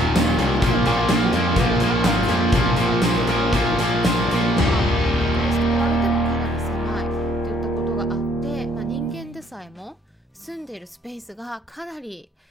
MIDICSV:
0, 0, Header, 1, 4, 480
1, 0, Start_track
1, 0, Key_signature, -3, "major"
1, 0, Tempo, 469484
1, 635, Time_signature, 4, 2, 24, 8
1, 2081, Tempo, 496278
1, 3521, Tempo, 531444
1, 4481, Tempo, 548948
1, 9357, End_track
2, 0, Start_track
2, 0, Title_t, "Overdriven electric guitar"
2, 0, Program_c, 0, 29
2, 0, Note_on_c, 0, 39, 78
2, 0, Note_on_c, 0, 46, 80
2, 0, Note_on_c, 0, 51, 78
2, 148, Note_off_c, 0, 39, 0
2, 154, Note_off_c, 0, 46, 0
2, 158, Note_off_c, 0, 51, 0
2, 161, Note_on_c, 0, 39, 71
2, 166, Note_on_c, 0, 46, 82
2, 170, Note_on_c, 0, 51, 81
2, 378, Note_off_c, 0, 39, 0
2, 384, Note_off_c, 0, 46, 0
2, 390, Note_off_c, 0, 51, 0
2, 390, Note_on_c, 0, 39, 76
2, 396, Note_on_c, 0, 46, 81
2, 402, Note_on_c, 0, 51, 82
2, 617, Note_off_c, 0, 39, 0
2, 620, Note_off_c, 0, 46, 0
2, 623, Note_off_c, 0, 51, 0
2, 646, Note_on_c, 0, 46, 91
2, 650, Note_on_c, 0, 53, 84
2, 655, Note_on_c, 0, 58, 91
2, 877, Note_off_c, 0, 46, 0
2, 881, Note_off_c, 0, 53, 0
2, 881, Note_on_c, 0, 46, 77
2, 885, Note_on_c, 0, 53, 77
2, 888, Note_off_c, 0, 58, 0
2, 892, Note_on_c, 0, 58, 85
2, 1131, Note_off_c, 0, 46, 0
2, 1135, Note_on_c, 0, 46, 87
2, 1139, Note_off_c, 0, 58, 0
2, 1141, Note_off_c, 0, 53, 0
2, 1143, Note_on_c, 0, 58, 89
2, 1145, Note_on_c, 0, 53, 84
2, 1375, Note_off_c, 0, 46, 0
2, 1379, Note_on_c, 0, 46, 73
2, 1380, Note_off_c, 0, 53, 0
2, 1383, Note_off_c, 0, 58, 0
2, 1384, Note_on_c, 0, 53, 78
2, 1387, Note_on_c, 0, 58, 76
2, 1599, Note_off_c, 0, 46, 0
2, 1607, Note_off_c, 0, 53, 0
2, 1611, Note_on_c, 0, 46, 78
2, 1619, Note_on_c, 0, 53, 83
2, 1625, Note_off_c, 0, 58, 0
2, 1629, Note_on_c, 0, 58, 84
2, 1848, Note_off_c, 0, 46, 0
2, 1850, Note_off_c, 0, 53, 0
2, 1860, Note_on_c, 0, 46, 64
2, 1862, Note_on_c, 0, 53, 68
2, 1865, Note_off_c, 0, 58, 0
2, 1869, Note_on_c, 0, 58, 75
2, 2089, Note_off_c, 0, 46, 0
2, 2093, Note_off_c, 0, 53, 0
2, 2101, Note_on_c, 0, 46, 72
2, 2105, Note_on_c, 0, 53, 73
2, 2107, Note_off_c, 0, 58, 0
2, 2111, Note_on_c, 0, 58, 75
2, 2317, Note_off_c, 0, 46, 0
2, 2322, Note_off_c, 0, 53, 0
2, 2329, Note_on_c, 0, 46, 72
2, 2334, Note_on_c, 0, 53, 71
2, 2338, Note_off_c, 0, 58, 0
2, 2342, Note_on_c, 0, 58, 88
2, 2564, Note_off_c, 0, 46, 0
2, 2566, Note_off_c, 0, 53, 0
2, 2571, Note_off_c, 0, 58, 0
2, 2576, Note_on_c, 0, 46, 87
2, 2577, Note_on_c, 0, 53, 95
2, 2583, Note_on_c, 0, 58, 86
2, 2779, Note_off_c, 0, 46, 0
2, 2781, Note_off_c, 0, 53, 0
2, 2786, Note_off_c, 0, 58, 0
2, 2790, Note_on_c, 0, 46, 75
2, 2793, Note_on_c, 0, 53, 69
2, 2797, Note_on_c, 0, 58, 76
2, 3027, Note_off_c, 0, 46, 0
2, 3034, Note_off_c, 0, 53, 0
2, 3038, Note_off_c, 0, 58, 0
2, 3038, Note_on_c, 0, 46, 84
2, 3045, Note_on_c, 0, 53, 78
2, 3049, Note_on_c, 0, 58, 86
2, 3273, Note_off_c, 0, 46, 0
2, 3280, Note_off_c, 0, 53, 0
2, 3284, Note_off_c, 0, 58, 0
2, 3284, Note_on_c, 0, 46, 71
2, 3292, Note_on_c, 0, 53, 68
2, 3296, Note_on_c, 0, 58, 76
2, 3512, Note_off_c, 0, 46, 0
2, 3522, Note_off_c, 0, 53, 0
2, 3524, Note_on_c, 0, 46, 68
2, 3526, Note_off_c, 0, 58, 0
2, 3533, Note_on_c, 0, 53, 79
2, 3537, Note_on_c, 0, 58, 78
2, 3754, Note_off_c, 0, 46, 0
2, 3758, Note_off_c, 0, 53, 0
2, 3759, Note_off_c, 0, 58, 0
2, 3765, Note_on_c, 0, 46, 66
2, 3768, Note_on_c, 0, 53, 66
2, 3770, Note_on_c, 0, 58, 78
2, 3988, Note_off_c, 0, 46, 0
2, 3990, Note_off_c, 0, 53, 0
2, 3998, Note_off_c, 0, 58, 0
2, 3999, Note_on_c, 0, 46, 66
2, 4001, Note_on_c, 0, 53, 67
2, 4009, Note_on_c, 0, 58, 76
2, 4235, Note_off_c, 0, 46, 0
2, 4241, Note_off_c, 0, 53, 0
2, 4246, Note_off_c, 0, 58, 0
2, 4246, Note_on_c, 0, 46, 66
2, 4252, Note_on_c, 0, 53, 68
2, 4257, Note_on_c, 0, 58, 79
2, 4472, Note_off_c, 0, 46, 0
2, 4472, Note_on_c, 0, 39, 78
2, 4474, Note_off_c, 0, 53, 0
2, 4477, Note_off_c, 0, 58, 0
2, 4481, Note_on_c, 0, 46, 86
2, 4488, Note_on_c, 0, 51, 78
2, 4496, Note_on_c, 0, 55, 92
2, 4502, Note_on_c, 0, 58, 89
2, 4510, Note_on_c, 0, 63, 86
2, 8412, Note_off_c, 0, 39, 0
2, 8420, Note_off_c, 0, 46, 0
2, 8428, Note_off_c, 0, 51, 0
2, 8436, Note_off_c, 0, 55, 0
2, 8441, Note_off_c, 0, 58, 0
2, 8449, Note_off_c, 0, 63, 0
2, 9357, End_track
3, 0, Start_track
3, 0, Title_t, "Picked electric bass"
3, 0, Program_c, 1, 34
3, 0, Note_on_c, 1, 27, 75
3, 137, Note_off_c, 1, 27, 0
3, 151, Note_on_c, 1, 27, 83
3, 369, Note_off_c, 1, 27, 0
3, 393, Note_on_c, 1, 36, 77
3, 609, Note_off_c, 1, 36, 0
3, 634, Note_on_c, 1, 34, 79
3, 849, Note_off_c, 1, 34, 0
3, 881, Note_on_c, 1, 34, 80
3, 1092, Note_off_c, 1, 34, 0
3, 1118, Note_on_c, 1, 34, 82
3, 1331, Note_off_c, 1, 34, 0
3, 1360, Note_on_c, 1, 41, 83
3, 1573, Note_off_c, 1, 41, 0
3, 1598, Note_on_c, 1, 34, 72
3, 1815, Note_off_c, 1, 34, 0
3, 1847, Note_on_c, 1, 34, 78
3, 2062, Note_off_c, 1, 34, 0
3, 2087, Note_on_c, 1, 32, 77
3, 2295, Note_off_c, 1, 32, 0
3, 2321, Note_on_c, 1, 41, 70
3, 2530, Note_off_c, 1, 41, 0
3, 2555, Note_on_c, 1, 34, 74
3, 2767, Note_off_c, 1, 34, 0
3, 2793, Note_on_c, 1, 34, 76
3, 3008, Note_off_c, 1, 34, 0
3, 3034, Note_on_c, 1, 34, 76
3, 3252, Note_off_c, 1, 34, 0
3, 3278, Note_on_c, 1, 34, 78
3, 3499, Note_off_c, 1, 34, 0
3, 3525, Note_on_c, 1, 34, 70
3, 3735, Note_off_c, 1, 34, 0
3, 3748, Note_on_c, 1, 34, 66
3, 3966, Note_off_c, 1, 34, 0
3, 3991, Note_on_c, 1, 34, 77
3, 4210, Note_off_c, 1, 34, 0
3, 4232, Note_on_c, 1, 34, 76
3, 4455, Note_off_c, 1, 34, 0
3, 4476, Note_on_c, 1, 27, 76
3, 8380, Note_off_c, 1, 27, 0
3, 9357, End_track
4, 0, Start_track
4, 0, Title_t, "Drums"
4, 160, Note_on_c, 9, 38, 101
4, 160, Note_on_c, 9, 42, 67
4, 160, Note_on_c, 9, 54, 101
4, 262, Note_off_c, 9, 38, 0
4, 262, Note_off_c, 9, 42, 0
4, 262, Note_off_c, 9, 54, 0
4, 396, Note_on_c, 9, 42, 49
4, 498, Note_off_c, 9, 42, 0
4, 634, Note_on_c, 9, 42, 70
4, 637, Note_on_c, 9, 36, 88
4, 736, Note_off_c, 9, 42, 0
4, 739, Note_off_c, 9, 36, 0
4, 875, Note_on_c, 9, 42, 57
4, 977, Note_off_c, 9, 42, 0
4, 1112, Note_on_c, 9, 38, 95
4, 1112, Note_on_c, 9, 42, 70
4, 1112, Note_on_c, 9, 54, 89
4, 1214, Note_off_c, 9, 38, 0
4, 1214, Note_off_c, 9, 42, 0
4, 1214, Note_off_c, 9, 54, 0
4, 1358, Note_on_c, 9, 42, 53
4, 1460, Note_off_c, 9, 42, 0
4, 1598, Note_on_c, 9, 42, 79
4, 1600, Note_on_c, 9, 36, 74
4, 1700, Note_off_c, 9, 42, 0
4, 1702, Note_off_c, 9, 36, 0
4, 1842, Note_on_c, 9, 42, 60
4, 1945, Note_off_c, 9, 42, 0
4, 2087, Note_on_c, 9, 38, 94
4, 2087, Note_on_c, 9, 42, 80
4, 2087, Note_on_c, 9, 54, 102
4, 2184, Note_off_c, 9, 38, 0
4, 2184, Note_off_c, 9, 42, 0
4, 2184, Note_off_c, 9, 54, 0
4, 2323, Note_on_c, 9, 42, 57
4, 2420, Note_off_c, 9, 42, 0
4, 2553, Note_on_c, 9, 42, 75
4, 2556, Note_on_c, 9, 36, 94
4, 2650, Note_off_c, 9, 42, 0
4, 2653, Note_off_c, 9, 36, 0
4, 2786, Note_on_c, 9, 42, 52
4, 2883, Note_off_c, 9, 42, 0
4, 3031, Note_on_c, 9, 38, 97
4, 3031, Note_on_c, 9, 42, 70
4, 3031, Note_on_c, 9, 54, 82
4, 3128, Note_off_c, 9, 38, 0
4, 3128, Note_off_c, 9, 42, 0
4, 3128, Note_off_c, 9, 54, 0
4, 3278, Note_on_c, 9, 42, 51
4, 3375, Note_off_c, 9, 42, 0
4, 3524, Note_on_c, 9, 36, 75
4, 3524, Note_on_c, 9, 42, 64
4, 3614, Note_off_c, 9, 36, 0
4, 3614, Note_off_c, 9, 42, 0
4, 3758, Note_on_c, 9, 42, 50
4, 3848, Note_off_c, 9, 42, 0
4, 3993, Note_on_c, 9, 38, 96
4, 3993, Note_on_c, 9, 42, 75
4, 3993, Note_on_c, 9, 54, 98
4, 4083, Note_off_c, 9, 38, 0
4, 4083, Note_off_c, 9, 42, 0
4, 4083, Note_off_c, 9, 54, 0
4, 4232, Note_on_c, 9, 42, 49
4, 4322, Note_off_c, 9, 42, 0
4, 4476, Note_on_c, 9, 38, 82
4, 4476, Note_on_c, 9, 43, 81
4, 4476, Note_on_c, 9, 49, 69
4, 4563, Note_off_c, 9, 38, 0
4, 4563, Note_off_c, 9, 43, 0
4, 4563, Note_off_c, 9, 49, 0
4, 9357, End_track
0, 0, End_of_file